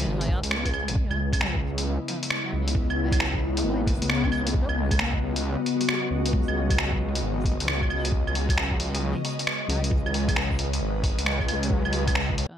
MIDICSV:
0, 0, Header, 1, 4, 480
1, 0, Start_track
1, 0, Key_signature, 4, "minor"
1, 0, Tempo, 447761
1, 1030, Time_signature, 4, 2, 24, 8
1, 13365, End_track
2, 0, Start_track
2, 0, Title_t, "Ambient pad"
2, 0, Program_c, 0, 92
2, 0, Note_on_c, 0, 49, 89
2, 0, Note_on_c, 0, 56, 83
2, 0, Note_on_c, 0, 71, 97
2, 0, Note_on_c, 0, 75, 76
2, 1017, Note_off_c, 0, 49, 0
2, 1024, Note_off_c, 0, 56, 0
2, 1030, Note_off_c, 0, 75, 0
2, 1030, Note_on_c, 0, 49, 86
2, 1227, Note_on_c, 0, 64, 89
2, 1271, Note_on_c, 0, 75, 78
2, 1321, Note_on_c, 0, 59, 100
2, 2086, Note_off_c, 0, 71, 0
2, 4926, Note_on_c, 0, 66, 92
2, 5072, Note_off_c, 0, 64, 0
2, 8882, Note_on_c, 0, 56, 95
2, 9143, Note_on_c, 0, 71, 85
2, 9390, Note_off_c, 0, 59, 0
2, 9985, Note_off_c, 0, 66, 0
2, 13365, Note_off_c, 0, 49, 0
2, 13365, Note_off_c, 0, 56, 0
2, 13365, Note_off_c, 0, 71, 0
2, 13365, Note_off_c, 0, 75, 0
2, 13365, End_track
3, 0, Start_track
3, 0, Title_t, "Detuned saw bass"
3, 0, Program_c, 1, 39
3, 67, Note_on_c, 1, 32, 84
3, 444, Note_off_c, 1, 32, 0
3, 464, Note_on_c, 1, 37, 86
3, 946, Note_on_c, 1, 32, 85
3, 962, Note_off_c, 1, 37, 0
3, 1023, Note_off_c, 1, 32, 0
3, 1183, Note_on_c, 1, 37, 103
3, 2125, Note_off_c, 1, 37, 0
3, 2710, Note_on_c, 1, 37, 113
3, 3086, Note_off_c, 1, 37, 0
3, 3103, Note_on_c, 1, 37, 98
3, 3898, Note_off_c, 1, 37, 0
3, 3906, Note_on_c, 1, 32, 84
3, 4284, Note_off_c, 1, 32, 0
3, 4305, Note_on_c, 1, 37, 88
3, 5005, Note_off_c, 1, 37, 0
3, 5022, Note_on_c, 1, 37, 105
3, 5964, Note_off_c, 1, 37, 0
3, 6547, Note_on_c, 1, 37, 110
3, 6924, Note_off_c, 1, 37, 0
3, 6944, Note_on_c, 1, 37, 101
3, 7738, Note_off_c, 1, 37, 0
3, 7746, Note_on_c, 1, 32, 82
3, 8124, Note_off_c, 1, 32, 0
3, 8142, Note_on_c, 1, 37, 90
3, 8613, Note_off_c, 1, 37, 0
3, 8619, Note_on_c, 1, 37, 85
3, 8838, Note_off_c, 1, 37, 0
3, 8861, Note_on_c, 1, 37, 102
3, 9803, Note_off_c, 1, 37, 0
3, 10381, Note_on_c, 1, 37, 106
3, 10761, Note_off_c, 1, 37, 0
3, 10782, Note_on_c, 1, 37, 104
3, 11577, Note_off_c, 1, 37, 0
3, 11590, Note_on_c, 1, 32, 85
3, 11966, Note_off_c, 1, 32, 0
3, 11985, Note_on_c, 1, 37, 90
3, 12685, Note_off_c, 1, 37, 0
3, 12708, Note_on_c, 1, 37, 102
3, 13365, Note_off_c, 1, 37, 0
3, 13365, End_track
4, 0, Start_track
4, 0, Title_t, "Drums"
4, 225, Note_on_c, 9, 42, 31
4, 306, Note_on_c, 9, 36, 104
4, 332, Note_off_c, 9, 42, 0
4, 413, Note_off_c, 9, 36, 0
4, 466, Note_on_c, 9, 42, 57
4, 548, Note_on_c, 9, 26, 96
4, 573, Note_off_c, 9, 42, 0
4, 655, Note_off_c, 9, 26, 0
4, 702, Note_on_c, 9, 36, 58
4, 703, Note_on_c, 9, 42, 45
4, 703, Note_on_c, 9, 75, 38
4, 788, Note_off_c, 9, 75, 0
4, 788, Note_on_c, 9, 75, 67
4, 809, Note_off_c, 9, 36, 0
4, 810, Note_off_c, 9, 42, 0
4, 896, Note_off_c, 9, 75, 0
4, 946, Note_on_c, 9, 42, 55
4, 1027, Note_on_c, 9, 36, 116
4, 1053, Note_off_c, 9, 42, 0
4, 1134, Note_off_c, 9, 36, 0
4, 1186, Note_on_c, 9, 75, 54
4, 1294, Note_off_c, 9, 75, 0
4, 1422, Note_on_c, 9, 36, 109
4, 1428, Note_on_c, 9, 42, 60
4, 1428, Note_on_c, 9, 75, 56
4, 1510, Note_on_c, 9, 26, 102
4, 1529, Note_off_c, 9, 36, 0
4, 1536, Note_off_c, 9, 42, 0
4, 1536, Note_off_c, 9, 75, 0
4, 1618, Note_off_c, 9, 26, 0
4, 1662, Note_on_c, 9, 36, 62
4, 1770, Note_off_c, 9, 36, 0
4, 1908, Note_on_c, 9, 42, 61
4, 2015, Note_off_c, 9, 42, 0
4, 2233, Note_on_c, 9, 42, 45
4, 2340, Note_off_c, 9, 42, 0
4, 2388, Note_on_c, 9, 42, 58
4, 2471, Note_on_c, 9, 26, 99
4, 2496, Note_off_c, 9, 42, 0
4, 2578, Note_off_c, 9, 26, 0
4, 2869, Note_on_c, 9, 42, 57
4, 2948, Note_on_c, 9, 36, 121
4, 2976, Note_off_c, 9, 42, 0
4, 3055, Note_off_c, 9, 36, 0
4, 3110, Note_on_c, 9, 75, 54
4, 3217, Note_off_c, 9, 75, 0
4, 3344, Note_on_c, 9, 36, 109
4, 3350, Note_on_c, 9, 42, 62
4, 3350, Note_on_c, 9, 75, 55
4, 3432, Note_on_c, 9, 26, 109
4, 3451, Note_off_c, 9, 36, 0
4, 3457, Note_off_c, 9, 42, 0
4, 3457, Note_off_c, 9, 75, 0
4, 3539, Note_off_c, 9, 26, 0
4, 3584, Note_on_c, 9, 36, 66
4, 3691, Note_off_c, 9, 36, 0
4, 3828, Note_on_c, 9, 42, 59
4, 3935, Note_off_c, 9, 42, 0
4, 4148, Note_on_c, 9, 36, 110
4, 4154, Note_on_c, 9, 42, 45
4, 4255, Note_off_c, 9, 36, 0
4, 4261, Note_off_c, 9, 42, 0
4, 4309, Note_on_c, 9, 42, 57
4, 4391, Note_on_c, 9, 26, 107
4, 4416, Note_off_c, 9, 42, 0
4, 4498, Note_off_c, 9, 26, 0
4, 4545, Note_on_c, 9, 36, 64
4, 4548, Note_on_c, 9, 75, 35
4, 4630, Note_off_c, 9, 75, 0
4, 4630, Note_on_c, 9, 75, 67
4, 4652, Note_off_c, 9, 36, 0
4, 4737, Note_off_c, 9, 75, 0
4, 4788, Note_on_c, 9, 42, 61
4, 4869, Note_on_c, 9, 36, 122
4, 4896, Note_off_c, 9, 42, 0
4, 4976, Note_off_c, 9, 36, 0
4, 5028, Note_on_c, 9, 75, 52
4, 5135, Note_off_c, 9, 75, 0
4, 5264, Note_on_c, 9, 36, 110
4, 5267, Note_on_c, 9, 42, 60
4, 5267, Note_on_c, 9, 75, 52
4, 5351, Note_on_c, 9, 26, 109
4, 5371, Note_off_c, 9, 36, 0
4, 5374, Note_off_c, 9, 42, 0
4, 5374, Note_off_c, 9, 75, 0
4, 5458, Note_off_c, 9, 26, 0
4, 5503, Note_on_c, 9, 36, 63
4, 5611, Note_off_c, 9, 36, 0
4, 5748, Note_on_c, 9, 42, 58
4, 5855, Note_off_c, 9, 42, 0
4, 6070, Note_on_c, 9, 42, 45
4, 6177, Note_off_c, 9, 42, 0
4, 6225, Note_on_c, 9, 42, 57
4, 6310, Note_on_c, 9, 26, 110
4, 6333, Note_off_c, 9, 42, 0
4, 6417, Note_off_c, 9, 26, 0
4, 6706, Note_on_c, 9, 42, 59
4, 6787, Note_on_c, 9, 36, 124
4, 6813, Note_off_c, 9, 42, 0
4, 6894, Note_off_c, 9, 36, 0
4, 6948, Note_on_c, 9, 75, 50
4, 7056, Note_off_c, 9, 75, 0
4, 7182, Note_on_c, 9, 36, 112
4, 7188, Note_on_c, 9, 42, 56
4, 7188, Note_on_c, 9, 75, 51
4, 7273, Note_on_c, 9, 26, 108
4, 7289, Note_off_c, 9, 36, 0
4, 7295, Note_off_c, 9, 42, 0
4, 7295, Note_off_c, 9, 75, 0
4, 7380, Note_off_c, 9, 26, 0
4, 7422, Note_on_c, 9, 36, 64
4, 7529, Note_off_c, 9, 36, 0
4, 7669, Note_on_c, 9, 42, 57
4, 7777, Note_off_c, 9, 42, 0
4, 7985, Note_on_c, 9, 36, 106
4, 7993, Note_on_c, 9, 42, 43
4, 8092, Note_off_c, 9, 36, 0
4, 8100, Note_off_c, 9, 42, 0
4, 8151, Note_on_c, 9, 42, 54
4, 8234, Note_on_c, 9, 26, 103
4, 8258, Note_off_c, 9, 42, 0
4, 8341, Note_off_c, 9, 26, 0
4, 8381, Note_on_c, 9, 36, 63
4, 8389, Note_on_c, 9, 75, 34
4, 8471, Note_off_c, 9, 75, 0
4, 8471, Note_on_c, 9, 75, 63
4, 8488, Note_off_c, 9, 36, 0
4, 8578, Note_off_c, 9, 75, 0
4, 8628, Note_on_c, 9, 42, 58
4, 8705, Note_on_c, 9, 36, 115
4, 8735, Note_off_c, 9, 42, 0
4, 8812, Note_off_c, 9, 36, 0
4, 8869, Note_on_c, 9, 75, 50
4, 8955, Note_on_c, 9, 46, 75
4, 8977, Note_off_c, 9, 75, 0
4, 9062, Note_off_c, 9, 46, 0
4, 9101, Note_on_c, 9, 36, 101
4, 9111, Note_on_c, 9, 42, 55
4, 9111, Note_on_c, 9, 75, 51
4, 9193, Note_on_c, 9, 26, 100
4, 9208, Note_off_c, 9, 36, 0
4, 9218, Note_off_c, 9, 42, 0
4, 9218, Note_off_c, 9, 75, 0
4, 9301, Note_off_c, 9, 26, 0
4, 9341, Note_on_c, 9, 36, 62
4, 9431, Note_on_c, 9, 46, 67
4, 9448, Note_off_c, 9, 36, 0
4, 9539, Note_off_c, 9, 46, 0
4, 9590, Note_on_c, 9, 42, 54
4, 9697, Note_off_c, 9, 42, 0
4, 9913, Note_on_c, 9, 46, 72
4, 10020, Note_off_c, 9, 46, 0
4, 10070, Note_on_c, 9, 42, 52
4, 10153, Note_on_c, 9, 26, 105
4, 10177, Note_off_c, 9, 42, 0
4, 10261, Note_off_c, 9, 26, 0
4, 10393, Note_on_c, 9, 46, 66
4, 10501, Note_off_c, 9, 46, 0
4, 10548, Note_on_c, 9, 42, 55
4, 10626, Note_on_c, 9, 36, 113
4, 10656, Note_off_c, 9, 42, 0
4, 10734, Note_off_c, 9, 36, 0
4, 10786, Note_on_c, 9, 75, 51
4, 10873, Note_on_c, 9, 46, 75
4, 10893, Note_off_c, 9, 75, 0
4, 10980, Note_off_c, 9, 46, 0
4, 11023, Note_on_c, 9, 36, 106
4, 11026, Note_on_c, 9, 42, 54
4, 11026, Note_on_c, 9, 75, 53
4, 11110, Note_on_c, 9, 26, 99
4, 11130, Note_off_c, 9, 36, 0
4, 11133, Note_off_c, 9, 42, 0
4, 11133, Note_off_c, 9, 75, 0
4, 11217, Note_off_c, 9, 26, 0
4, 11263, Note_on_c, 9, 36, 59
4, 11351, Note_on_c, 9, 46, 68
4, 11370, Note_off_c, 9, 36, 0
4, 11458, Note_off_c, 9, 46, 0
4, 11507, Note_on_c, 9, 42, 56
4, 11614, Note_off_c, 9, 42, 0
4, 11827, Note_on_c, 9, 36, 105
4, 11831, Note_on_c, 9, 46, 75
4, 11934, Note_off_c, 9, 36, 0
4, 11939, Note_off_c, 9, 46, 0
4, 11991, Note_on_c, 9, 42, 52
4, 12075, Note_on_c, 9, 26, 101
4, 12098, Note_off_c, 9, 42, 0
4, 12182, Note_off_c, 9, 26, 0
4, 12224, Note_on_c, 9, 36, 62
4, 12229, Note_on_c, 9, 75, 35
4, 12311, Note_off_c, 9, 75, 0
4, 12311, Note_on_c, 9, 46, 67
4, 12311, Note_on_c, 9, 75, 66
4, 12331, Note_off_c, 9, 36, 0
4, 12419, Note_off_c, 9, 46, 0
4, 12419, Note_off_c, 9, 75, 0
4, 12467, Note_on_c, 9, 42, 54
4, 12548, Note_on_c, 9, 36, 114
4, 12575, Note_off_c, 9, 42, 0
4, 12655, Note_off_c, 9, 36, 0
4, 12705, Note_on_c, 9, 75, 56
4, 12787, Note_on_c, 9, 46, 78
4, 12812, Note_off_c, 9, 75, 0
4, 12894, Note_off_c, 9, 46, 0
4, 12944, Note_on_c, 9, 36, 102
4, 12945, Note_on_c, 9, 42, 57
4, 12945, Note_on_c, 9, 75, 56
4, 13029, Note_on_c, 9, 26, 101
4, 13051, Note_off_c, 9, 36, 0
4, 13052, Note_off_c, 9, 42, 0
4, 13052, Note_off_c, 9, 75, 0
4, 13136, Note_off_c, 9, 26, 0
4, 13185, Note_on_c, 9, 36, 61
4, 13271, Note_on_c, 9, 46, 70
4, 13292, Note_off_c, 9, 36, 0
4, 13365, Note_off_c, 9, 46, 0
4, 13365, End_track
0, 0, End_of_file